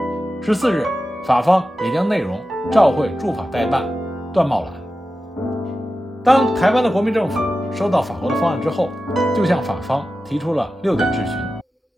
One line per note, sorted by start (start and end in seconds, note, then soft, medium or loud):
0.00 2.65 E2 soft
0.00 2.66 G3 soft
0.00 2.67 D4 soft
0.00 2.68 E4 soft
0.00 0.59 B4 soft
0.00 0.62 B5 medium
0.62 0.85 D5 soft
0.62 0.86 D6 medium
0.84 1.78 C#5 soft
0.84 1.81 C#6 medium
1.78 2.46 B4 soft
1.78 2.50 B5 medium
2.50 2.73 A4 soft
2.50 2.73 A5 soft
2.64 3.51 F2 soft
2.64 3.53 A3 soft
2.68 3.55 C4 soft
2.68 3.57 E4 soft
2.68 3.63 G5 medium
2.72 3.60 G4 soft
2.72 3.59 B4 soft
3.53 5.37 F2 soft
3.53 5.36 A3 soft
3.53 5.39 C4 soft
3.58 5.40 E4 soft
3.58 5.41 B4 soft
3.58 5.00 F5 medium
3.62 4.96 F4 soft
5.36 6.26 G2 soft
5.36 6.28 A3 soft
5.36 6.30 B3 soft
5.42 6.32 E4 soft
5.42 6.33 G4 soft
6.27 7.26 G2 soft
6.27 7.28 A3 soft
6.27 7.30 B3 soft
6.34 7.34 E4 soft
6.34 7.35 G4 soft
6.34 7.35 A4 medium
6.34 7.38 A5 medium
7.28 8.20 G2 soft
7.28 8.22 A3 soft
7.28 8.23 B3 soft
7.34 8.26 D4 soft
7.34 8.28 F#4 soft
7.34 8.27 D5 medium
7.34 8.30 D6 medium
8.21 9.06 G2 soft
8.21 9.08 A3 soft
8.21 9.10 B3 soft
8.28 9.12 D4 soft
8.28 9.13 E4 soft
8.28 9.13 C#5 medium
8.28 9.16 C#6 medium
9.07 10.92 G2 soft
9.07 10.93 A3 soft
9.11 10.94 B3 soft
9.11 10.95 D4 soft
9.11 10.96 E4 soft
9.16 10.96 B4 medium
9.16 11.00 B5 medium
10.91 11.61 A1 soft
10.91 11.61 G3 soft
10.96 11.61 B3 soft
10.96 11.61 C#4 soft
10.96 11.61 E4 soft
10.96 11.61 F#6 medium
11.01 11.61 F#5 medium